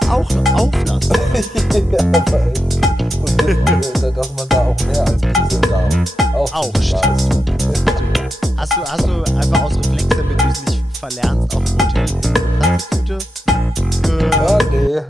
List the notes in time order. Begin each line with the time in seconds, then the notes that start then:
0.02 F1, kick, open hi-hat, shaker
0.30 C2, shaker
0.46 open hi-hat, low woodblock, shaker
0.58 kick, open hi-hat, shaker
0.73 F1
0.86 C2, shaker
1.01 F1, open hi-hat, shaker
1.14 kick, cross-stick, open hi-hat, shaker
1.42 shaker
1.57 F1, open hi-hat, shaker
1.70 kick, open hi-hat, shaker
1.99 F2, shaker
2.14 open hi-hat, low woodblock, shaker
2.27 A#1, kick, open hi-hat, shaker
2.55 F1, shaker
2.71 open hi-hat, shaker
2.83 kick, open hi-hat, low woodblock, shaker
2.99 A#1
3.11 F1, shaker
3.27 A#1, open hi-hat, shaker
3.39 kick, cross-stick, open hi-hat, shaker
3.67 F2, low woodblock, shaker
3.83 open hi-hat, shaker
3.95 kick, open hi-hat, shaker
4.23 shaker
4.38 open hi-hat, shaker
4.51 A#1, kick, open hi-hat, low woodblock, shaker
4.78 F1, shaker
4.94 open hi-hat, shaker
5.06 kick, open hi-hat, shaker
5.23 A#1
5.35 F1, low woodblock, shaker
5.50 A#1, open hi-hat, shaker
5.63 kick, cross-stick, open hi-hat, shaker
5.91 F2, shaker
6.06 open hi-hat, shaker
6.19 kick, open hi-hat, low woodblock, shaker
6.47 shaker
6.62 open hi-hat, shaker
6.75 F1, kick, open hi-hat, shaker
7.03 C2, low woodblock, shaker
7.18 open hi-hat, shaker
7.31 kick, open hi-hat, shaker
7.47 F1
7.59 C2, shaker
7.75 F1, open hi-hat, shaker
7.87 kick, cross-stick, open hi-hat, low woodblock, shaker
8.15 C2, shaker
8.31 open hi-hat, shaker
8.43 kick, open hi-hat, shaker
8.71 low woodblock, shaker
8.86 open hi-hat, shaker
8.98 F1, kick, open hi-hat, shaker
9.26 C2, shaker
9.42 open hi-hat, shaker
9.55 kick, open hi-hat, low woodblock, shaker
9.70 F1
9.83 C2, shaker
9.98 F1, open hi-hat, shaker
10.11 kick, cross-stick, open hi-hat, shaker
10.39 C2, low woodblock, shaker
10.55 open hi-hat, shaker
10.67 kick, open hi-hat, shaker
10.95 shaker
11.10 open hi-hat, shaker
11.23 A#1, kick, open hi-hat, shaker
11.51 F1, shaker
11.66 open hi-hat, shaker
11.79 kick, open hi-hat, low woodblock, shaker
11.95 A#1
12.07 F1, shaker
12.23 A#1, open hi-hat, shaker
12.36 kick, cross-stick, open hi-hat, shaker
12.63 F2, low woodblock, shaker
12.79 open hi-hat, shaker
12.92 kick, open hi-hat, shaker
13.20 shaker
13.36 open hi-hat, shaker
13.48 A#1, kick, open hi-hat, low woodblock, shaker
13.76 F1, shaker
13.92 open hi-hat, shaker
14.04 kick, open hi-hat, shaker
14.20 A#1
14.32 F1, low woodblock, shaker
14.48 A#1, open hi-hat, shaker
14.60 kick, cross-stick, open hi-hat, shaker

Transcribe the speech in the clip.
auch auflassen. ja, aber echt. Und wissen, äh, da- dass man da auch mehr als pieseln darf. Auch, Auch, ziemlich nice. Stimmt. Hast du, hast du einfach aus Reflex, damit du es nicht verlernst, auch im Hotel in eine Plastiktüte ge Ja, nee,